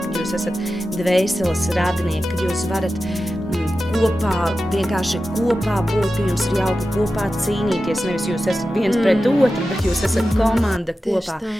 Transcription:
0.00 5.58 F#3 medium
0.00 1.14 G#3 medium
0.00 5.58 G#3 medium
0.00 1.14 B3 medium
0.00 3.49 B3 medium
0.00 1.15 D#4 medium
0.00 5.58 D#4 medium
0.00 1.40 F#4 medium
0.00 1.15 G#4 medium
0.00 0.13 C#5 loud
0.00 shaker medium
0.14 0.89 B4 medium
0.14 shaker medium
0.28 shaker medium
0.40 shaker medium
0.54 shaker medium
0.66 shaker medium
0.81 shaker soft
0.93 shaker medium
1.07 shaker medium
1.18 shaker medium
1.44 3.49 E2 medium
1.44 9.75 E3 medium
1.44 3.49 G#3 medium
1.44 3.49 B3 medium
1.44 3.49 D#4 medium
1.44 3.50 F#4 medium
1.44 1.72 G#4 loud
1.44 shaker medium
1.59 shaker medium
1.71 1.86 B4 medium
1.71 shaker loud
1.85 2.24 C#5 loud
1.85 shaker medium
1.97 shaker medium
2.11 shaker medium
2.23 2.37 B4 loud
2.23 shaker loud
2.37 2.50 B4 medium
2.37 shaker medium
2.49 3.24 F#4 medium
2.49 shaker medium
2.63 shaker medium
2.75 shaker medium
2.89 shaker medium
3.01 shaker medium
3.16 shaker medium
3.27 shaker medium
3.52 5.58 E2 medium
3.52 4.80 G#3 medium
3.52 4.81 B3 medium
3.52 5.60 C#4 medium
3.52 4.81 D#4 medium
3.52 4.81 G#4 medium
3.52 3.81 G#4 loud
3.52 shaker medium
3.68 shaker medium
3.79 3.93 B4 loud
3.79 shaker loud
3.94 4.33 C#5 loud
3.94 cross-stick medium
3.94 shaker medium
4.05 shaker medium
4.20 shaker medium
4.31 4.46 B4 loud
4.31 cross-stick medium
4.31 shaker loud
4.46 4.58 B4 medium
4.46 shaker medium
4.57 5.32 F#4 medium
4.57 shaker medium
4.72 shaker medium
4.83 5.60 G#3 soft
4.83 5.60 B3 soft
4.83 5.62 D#4 soft
4.83 4.91 E4 soft
4.83 cross-stick medium
4.83 shaker medium
4.90 5.65 F#4 medium
4.98 shaker medium
5.10 shaker medium
5.24 shaker medium
5.36 shaker medium
5.50 cross-stick medium
5.61 7.67 A1 medium
5.61 9.75 C#3 medium
5.61 7.66 G#3 medium
5.61 9.75 G#3 medium
5.61 7.66 B3 medium
5.61 9.75 B3 medium
5.61 5.69 C4 soft
5.61 9.75 C#4 medium
5.61 7.67 E4 medium
5.61 5.89 G#4 loud
5.61 shaker medium
5.69 7.69 C#4 medium
5.76 shaker medium
5.88 6.03 A4 medium
5.88 cross-stick medium
5.88 shaker loud
6.02 6.42 C#5 loud
6.02 cross-stick medium
6.02 shaker medium
6.14 shaker medium
6.28 shaker medium
6.40 6.54 B4 medium
6.40 cross-stick medium
6.40 shaker loud
6.54 6.66 B4 medium
6.54 shaker medium
6.66 7.41 G#4 medium
6.66 shaker medium
6.80 shaker medium
6.92 shaker medium
7.07 shaker medium
7.19 shaker medium
7.33 shaker medium
7.44 shaker medium
7.69 9.75 G#3 medium
7.69 9.75 B3 medium
7.69 9.75 C#4 medium
7.69 7.78 D#4 medium
7.69 7.98 A4 loud
7.69 riser medium
7.78 9.79 E4 medium
7.98 8.51 B4 loud
8.50 9.24 E4 medium
9.79 10.03 E2 loud
9.79 10.77 G#3 medium
9.79 10.77 B3 medium
9.79 10.77 D#4 medium
9.79 10.77 E4 medium
9.79 10.77 F#4 medium
9.79 kick loud
9.79 crash loud
9.79 shaker medium
9.93 shaker medium
10.05 10.54 E2 loud
10.05 cross-stick loud
10.05 open hi-hat medium
10.05 shaker loud
10.19 cross-stick loud
10.19 shaker medium
10.31 kick medium
10.31 shaker medium
10.46 shaker medium
10.57 10.77 D#2 medium
10.57 cross-stick loud
10.57 open hi-hat medium
10.57 shaker loud
10.72 shaker medium

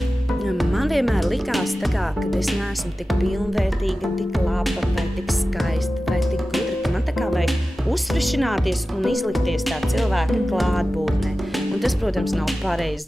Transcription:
0.00 0.30 B1 medium
0.00 0.25 A3 medium
0.00 0.26 C4 medium
0.00 0.26 B4 medium
0.29 0.52 A1 medium
0.29 0.58 A3 medium
0.29 0.58 C4 medium
0.29 0.58 B4 medium
0.29 low bongo medium
0.60 0.96 G1 loud
0.60 1.04 G3 loud
0.60 1.04 D4 medium
0.60 1.04 A4 loud
0.60 kick loud
0.60 closed hi-hat medium
0.60 high bongo medium
0.76 high bongo medium
1.08 1.43 G1 loud
1.08 1.50 G3 medium
1.08 1.51 D4 medium
1.08 1.51 A4 medium
1.08 kick loud
1.22 closed hi-hat medium
1.22 high bongo medium
1.39 high bongo medium
1.53 1.83 G3 medium
1.53 1.83 D4 medium
1.53 1.83 A4 medium
1.53 snare loud
1.53 high bongo soft
1.53 low bongo medium
1.85 2.21 G1 loud
1.85 kick medium
1.85 closed hi-hat medium
1.85 high bongo medium
2.16 2.38 G3 medium
2.16 2.39 D4 medium
2.16 2.39 A4 medium
2.33 2.80 A1 medium
2.33 high bongo medium
2.47 snare loud
2.47 closed hi-hat medium
2.79 3.12 G1 medium
2.79 low bongo medium
3.10 3.46 F1 loud
3.10 3.68 G3 loud
3.10 3.68 F4 medium
3.10 3.68 A4 loud
3.10 kick loud
3.10 high bongo medium
3.26 high bongo medium
3.58 3.92 F1 loud
3.58 kick loud
3.72 cross-stick medium
3.72 high bongo medium
3.89 high bongo medium
4.04 4.26 G3 medium
4.04 4.26 F4 medium
4.04 4.26 A4 medium
4.04 high bongo soft
4.04 low bongo medium
4.34 4.71 F1 loud
4.34 4.79 G3 medium
4.34 4.79 F4 medium
4.34 4.79 A4 loud
4.34 kick medium
4.34 high bongo medium
4.66 snare loud
4.83 5.17 G1 loud
4.83 5.25 G3 medium
4.83 5.25 F4 medium
4.83 5.25 A4 medium
4.83 kick loud
4.83 high bongo medium
4.98 cross-stick loud
4.98 snare medium
5.28 5.52 F1 medium
5.28 5.58 G3 medium
5.28 5.58 F4 medium
5.28 5.58 A4 medium
5.28 kick medium
5.28 low bongo medium
5.59 5.96 C2 loud
5.59 6.04 A3 loud
5.59 6.04 E4 medium
5.59 6.04 C5 loud
5.59 kick loud
5.59 closed hi-hat medium
5.59 high bongo medium
5.76 high bongo medium
6.07 6.42 C2 medium
6.07 6.50 A3 medium
6.07 6.50 E4 medium
6.07 6.50 C5 medium
6.07 kick medium
6.22 closed hi-hat medium
6.22 high bongo medium
6.39 high bongo medium
6.53 6.83 A3 medium
6.53 6.83 E4 medium
6.53 6.83 C5 medium
6.53 snare loud
6.53 high bongo soft
6.53 low bongo medium
6.85 7.21 C2 loud
6.85 kick loud
6.85 closed hi-hat medium
6.85 high bongo medium
7.16 7.38 A3 medium
7.16 7.39 E4 medium
7.16 7.39 C5 medium
7.33 7.67 D2 medium
7.33 high bongo medium
7.48 snare loud
7.48 closed hi-hat medium
7.79 8.02 C2 medium
7.79 low bongo medium
8.10 8.46 A1 loud
8.10 8.68 A3 loud
8.10 8.68 C4 medium
8.10 8.68 B4 loud
8.10 kick loud
8.10 closed hi-hat medium
8.10 high bongo medium
8.26 high bongo medium
8.58 8.93 A1 loud
8.58 kick loud
8.72 closed hi-hat medium
8.72 high bongo medium
8.89 high bongo medium
9.04 9.26 A3 medium
9.04 9.26 C4 medium
9.04 9.26 B4 medium
9.04 high bongo soft
9.04 low bongo medium
9.35 9.71 A1 loud
9.35 9.79 A3 loud
9.35 9.79 C4 medium
9.35 9.79 B4 loud
9.35 kick medium
9.35 closed hi-hat medium
9.35 high bongo medium
9.66 snare loud
9.83 10.31 B1 loud
9.83 10.25 A3 medium
9.83 10.25 C4 medium
9.83 10.26 B4 medium
9.83 kick medium
9.83 high bongo medium
9.97 snare medium
9.97 closed hi-hat medium
10.29 10.53 A1 loud
10.29 10.58 A3 medium
10.29 10.58 C4 medium
10.29 10.58 B4 medium
10.29 low bongo medium
10.60 10.96 G1 loud
10.60 11.04 G3 loud
10.60 11.04 D4 medium
10.60 11.04 A4 loud
10.60 kick loud
10.60 closed hi-hat medium
10.60 high bongo medium
10.76 high bongo medium
11.08 11.43 G1 loud
11.08 11.50 G3 medium
11.08 11.50 D4 medium
11.08 11.51 A4 medium
11.08 kick loud
11.22 closed hi-hat medium
11.22 high bongo medium
11.39 high bongo medium
11.54 11.83 G3 medium
11.54 11.83 D4 medium
11.54 11.83 A4 medium
11.54 snare loud
11.54 high bongo soft
11.54 low bongo medium
11.85 12.21 G1 loud
11.85 kick medium
11.85 closed hi-hat medium
11.85 high bongo medium
12.16 12.38 G3 medium
12.16 12.39 D4 medium
12.16 12.39 A4 medium
12.33 12.80 A1 medium
12.33 high bongo medium
12.47 snare loud
12.47 closed hi-hat medium
12.79 12.98 G1 medium
12.79 low bongo medium

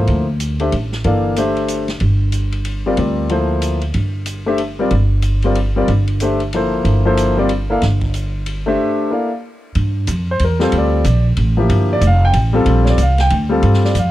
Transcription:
0.00 0.23 F3 soft
0.00 0.24 A#3 soft
0.00 0.24 E4 soft
0.00 0.24 A4 soft
0.00 0.24 C5 medium
0.07 0.69 D2 medium
0.07 ride soft
0.40 hi-hat pedal soft
0.40 ride medium
0.60 0.71 A3 soft
0.60 0.71 D4 soft
0.60 0.72 G4 soft
0.60 0.72 C5 soft
0.60 0.72 E5 medium
0.60 ride soft
0.72 1.03 A1 medium
0.72 ride soft
0.92 snare soft
1.04 1.97 G1 medium
1.04 1.36 E3 soft
1.04 1.36 A#3 medium
1.04 1.36 A4 medium
1.04 1.36 D5 medium
1.04 1.37 F5 medium
1.04 ride soft
1.36 1.85 A3 medium
1.36 1.85 D4 medium
1.36 1.85 G4 medium
1.36 1.86 C5 medium
1.36 1.86 E5 medium
1.36 hi-hat pedal soft
1.36 ride medium
1.56 ride soft
1.68 hi-hat pedal medium
1.68 ride medium
1.88 snare soft
1.88 ride soft
2.00 2.94 G1 medium
2.00 ride soft
2.32 hi-hat pedal soft
2.32 ride medium
2.52 ride soft
2.65 ride medium
2.86 2.96 G3 medium
2.86 2.97 C4 medium
2.86 2.97 F4 medium
2.86 2.97 A#4 medium
2.86 2.98 D5 medium
2.97 3.90 D2 medium
2.97 3.29 G3 soft
2.97 3.29 C4 soft
2.97 3.29 F4 soft
2.97 3.29 A#4 soft
2.97 3.30 D5 soft
2.97 ride soft
3.29 3.78 F3 medium
3.29 3.79 A#3 soft
3.29 3.79 E4 medium
3.29 3.79 A4 soft
3.29 3.79 C5 medium
3.29 ride soft
3.62 hi-hat pedal medium
3.62 ride medium
3.81 ride soft
3.94 4.87 G1 medium
3.94 ride soft
4.26 hi-hat pedal medium
4.26 ride medium
4.46 4.58 A3 medium
4.46 4.58 D4 medium
4.46 4.58 G4 medium
4.46 4.58 C5 medium
4.46 4.59 E5 medium
4.58 ride soft
4.79 4.90 G3 medium
4.79 4.90 C4 medium
4.79 4.91 F4 medium
4.79 4.91 A#4 medium
4.79 4.91 D5 medium
4.91 5.84 G1 medium
4.91 ride soft
5.22 hi-hat pedal soft
5.22 ride medium
5.42 5.55 G3 medium
5.42 5.55 C4 medium
5.42 5.55 F4 medium
5.42 5.56 A#4 medium
5.42 5.56 D5 medium
5.42 ride soft
5.55 ride medium
5.76 5.87 G3 medium
5.76 5.87 C4 medium
5.76 5.88 F4 medium
5.76 5.88 A#4 medium
5.76 5.88 D5 medium
5.88 6.81 G1 medium
5.88 ride soft
6.07 ride soft
6.20 6.39 A3 medium
6.20 6.39 D4 medium
6.20 6.39 G4 soft
6.20 6.39 C5 soft
6.20 6.40 E5 medium
6.20 hi-hat pedal medium
6.20 ride medium
6.40 ride soft
6.53 7.02 F3 medium
6.53 7.02 A#3 medium
6.53 7.02 E4 medium
6.53 7.02 A4 soft
6.53 7.02 C5 medium
6.53 ride soft
6.85 7.78 G1 medium
6.85 ride soft
7.05 7.35 F3 medium
7.05 7.36 A#3 medium
7.05 7.36 E4 medium
7.05 7.36 A4 medium
7.05 7.36 C5 medium
7.17 hi-hat pedal soft
7.17 ride medium
7.37 7.48 G3 medium
7.37 7.49 C4 medium
7.37 7.49 F4 medium
7.37 7.49 A#4 medium
7.37 7.49 D5 medium
7.49 ride medium
7.70 7.81 A#3 medium
7.70 7.81 E4 medium
7.70 7.81 A4 medium
7.70 7.81 D5 soft
7.70 7.82 F5 medium
7.82 8.75 G1 medium
7.82 snare soft
7.82 ride soft
8.01 kick soft
8.01 ride soft
8.14 hi-hat pedal medium
8.14 ride soft
8.46 ride medium
8.66 9.08 A3 medium
8.66 9.09 D4 medium
8.66 9.09 G4 medium
8.66 9.09 C5 medium
8.66 9.09 E5 medium
9.11 9.29 A#3 soft
9.11 9.29 E4 soft
9.11 9.29 A4 soft
9.11 9.29 D5 soft
9.11 9.30 F5 medium
9.75 10.07 G2 medium
9.75 ride soft
10.07 10.39 F2 medium
10.07 hi-hat pedal medium
10.07 ride medium
10.31 10.42 C5 medium
10.39 10.71 E2 medium
10.39 ride medium
10.44 10.62 A#4 medium
10.59 11.02 G3 medium
10.59 11.02 C4 medium
10.59 11.03 F4 medium
10.59 11.03 A4 medium
10.59 10.74 C5 medium
10.59 snare soft
10.72 11.04 D2 medium
10.72 ride medium
10.78 11.24 D5 medium
11.04 11.36 A#1 medium
11.04 hi-hat pedal soft
11.04 ride medium
11.37 11.69 A1 medium
11.37 ride medium
11.57 11.99 F3 medium
11.57 12.00 A#3 soft
11.57 12.00 E4 medium
11.57 12.00 G4 medium
11.69 12.01 G1 medium
11.69 ride medium
11.93 12.03 D5 medium
12.01 12.33 F1 medium
12.01 hi-hat pedal medium
12.01 ride medium
12.07 12.24 F5 medium
12.25 12.35 G5 medium
12.33 12.65 A1 medium
12.33 ride medium
12.53 12.96 G3 medium
12.53 12.96 C4 medium
12.53 12.96 F4 medium
12.53 12.97 A4 medium
12.66 12.97 A#1 medium
12.66 ride medium
12.86 13.00 D5 medium
12.86 snare soft
12.98 13.29 C2 medium
12.98 hi-hat pedal medium
12.98 ride medium
13.02 13.20 F5 medium
13.18 13.31 G5 medium
13.18 snare soft
13.18 ride soft
13.30 13.62 D2 medium
13.30 ride medium
13.49 13.92 G3 medium
13.49 13.93 C4 medium
13.49 13.93 F4 medium
13.49 13.93 A4 medium
13.62 13.94 G2 medium
13.62 ride soft
13.74 snare soft
13.85 13.96 D5 medium
13.85 snare soft
13.95 14.11 F2 medium
13.95 hi-hat pedal soft
13.95 ride medium
13.99 14.11 F5 medium

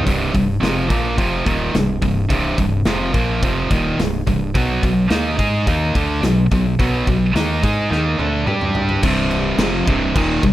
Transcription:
0.05 0.33 C1 medium
0.05 0.32 C2 medium
0.05 0.33 G2 medium
0.05 0.34 C3 medium
0.05 kick loud
0.05 open hi-hat medium
0.34 0.60 C1 medium
0.34 0.56 C2 medium
0.34 0.56 G2 medium
0.34 kick medium
0.34 open hi-hat medium
0.61 0.88 F1 medium
0.61 0.89 F2 medium
0.61 0.89 C3 medium
0.61 0.88 F3 loud
0.61 snare loud
0.61 open hi-hat medium
0.89 1.16 A#1 medium
0.89 1.17 A#2 medium
0.89 1.17 F3 loud
0.89 1.17 A#3 medium
0.89 kick loud
0.89 open hi-hat medium
1.17 1.44 F1 medium
1.17 1.45 F2 medium
1.17 1.45 C3 medium
1.17 1.45 F3 medium
1.17 kick loud
1.17 open hi-hat medium
1.46 1.72 D#1 medium
1.46 1.73 D#2 medium
1.46 1.73 A#2 medium
1.46 1.74 D#3 medium
1.46 kick loud
1.46 open hi-hat medium
1.74 2.00 C1 medium
1.74 1.96 C2 medium
1.74 1.97 G2 medium
1.74 snare loud
1.74 open hi-hat medium
2.02 2.29 C1 medium
2.02 2.25 C2 medium
2.02 2.25 G2 medium
2.02 kick medium
2.02 open hi-hat medium
2.30 2.56 C1 medium
2.30 2.57 C2 medium
2.30 2.58 G2 medium
2.30 2.58 C3 loud
2.30 kick loud
2.30 open hi-hat medium
2.58 2.84 C1 medium
2.58 2.81 C2 medium
2.58 2.81 G2 medium
2.58 kick loud
2.58 open hi-hat medium
2.85 3.12 F1 medium
2.85 3.14 F2 medium
2.85 3.14 C3 loud
2.85 3.14 F3 loud
2.85 snare loud
2.85 open hi-hat medium
3.14 3.40 A#1 medium
3.14 3.42 A#2 medium
3.14 3.42 F3 medium
3.14 3.42 A#3 loud
3.14 kick loud
3.14 open hi-hat medium
3.43 3.69 F1 medium
3.43 3.71 F2 medium
3.43 3.71 C3 medium
3.43 3.71 F3 medium
3.43 kick loud
3.43 open hi-hat medium
3.71 3.97 D#1 medium
3.71 3.98 D#2 medium
3.71 3.98 A#2 medium
3.71 3.99 D#3 loud
3.71 kick loud
3.71 open hi-hat medium
3.97 4.24 C1 medium
3.97 4.22 C2 medium
3.97 4.22 G2 medium
3.97 snare loud
3.97 open hi-hat medium
4.27 4.53 C1 medium
4.27 4.49 C2 medium
4.27 4.50 G2 medium
4.27 kick medium
4.27 open hi-hat medium
4.55 4.81 B1 loud
4.55 4.82 B2 medium
4.55 4.83 F#3 medium
4.55 4.83 B3 loud
4.55 kick loud
4.55 open hi-hat medium
4.83 5.09 B1 medium
4.83 5.06 B2 medium
4.83 5.06 F#3 medium
4.83 kick medium
4.83 open hi-hat medium
5.10 5.37 D#2 medium
5.10 5.38 D#3 medium
5.10 5.38 A#3 medium
5.10 5.39 D#4 loud
5.10 snare loud
5.10 open hi-hat medium
5.39 5.65 G#2 medium
5.39 5.67 G#3 medium
5.39 5.67 D#4 medium
5.39 5.67 G#4 loud
5.39 kick loud
5.39 open hi-hat medium
5.67 5.93 D#2 medium
5.67 5.94 D#3 medium
5.67 5.95 A#3 loud
5.67 5.95 D#4 loud
5.67 kick loud
5.67 open hi-hat medium
5.94 6.21 D2 medium
5.94 6.22 D3 medium
5.94 6.22 A3 medium
5.94 6.22 D4 loud
5.94 kick loud
5.94 open hi-hat medium
6.22 6.49 B1 medium
6.22 6.46 B2 medium
6.22 6.46 F#3 medium
6.22 snare loud
6.22 open hi-hat medium
6.51 6.77 B1 medium
6.51 6.74 B2 medium
6.51 6.74 F#3 medium
6.51 kick medium
6.51 open hi-hat medium
6.79 7.05 B1 medium
6.79 7.06 B2 medium
6.79 7.06 F#3 loud
6.79 7.06 B3 loud
6.79 kick loud
6.79 open hi-hat medium
7.07 7.33 B1 medium
7.07 7.30 B2 medium
7.07 7.29 F#3 medium
7.07 kick medium
7.07 open hi-hat soft
7.34 7.60 D#2 medium
7.34 7.62 D#3 medium
7.34 7.63 A#3 loud
7.34 7.62 D#4 loud
7.34 snare loud
7.34 open hi-hat medium
7.63 7.89 G#2 medium
7.63 7.90 G#3 medium
7.63 7.90 D#4 loud
7.63 7.91 G#4 loud
7.63 kick loud
7.63 open hi-hat medium
7.90 8.17 D#2 medium
7.90 8.18 D#3 medium
7.90 8.18 A#3 medium
7.90 8.18 D#4 medium
7.90 snare medium
8.19 8.45 D2 medium
8.19 8.46 D3 medium
8.19 8.47 A3 medium
8.19 8.46 D4 loud
8.19 high tom medium
8.47 8.99 G2 medium
8.47 9.02 G3 medium
8.47 9.02 D4 medium
8.47 9.02 G4 medium
8.47 mid tom medium
8.61 mid tom medium
8.75 floor tom loud
8.89 floor tom medium
9.02 9.55 C1 medium
9.02 9.58 C2 loud
9.02 9.58 G2 loud
9.02 9.58 C3 loud
9.02 kick loud
9.02 crash loud
9.02 crash medium
9.31 crash medium
9.58 9.84 F1 medium
9.58 9.85 F2 loud
9.58 9.85 C3 loud
9.58 9.86 F3 loud
9.58 snare loud
9.58 crash medium
9.86 10.13 C1 medium
9.86 10.13 C2 loud
9.86 10.14 G2 medium
9.86 10.14 C3 loud
9.86 kick loud
9.86 crash medium
10.15 10.41 D#1 loud
10.15 10.42 D#2 medium
10.15 10.42 A#2 medium
10.15 10.42 D#3 loud
10.15 kick loud
10.15 crash loud
10.43 10.53 C1 medium
10.43 10.53 C2 medium
10.43 10.53 G2 medium
10.43 kick medium
10.43 crash medium

